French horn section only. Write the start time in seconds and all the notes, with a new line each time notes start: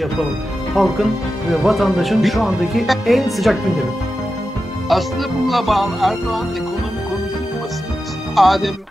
0.10 D#4
0.48 C4
1.22 G3
2.33 G#3
3.07 A#3
3.44 C4
4.55 C4
5.67 F4
6.77 G4
7.88 D#4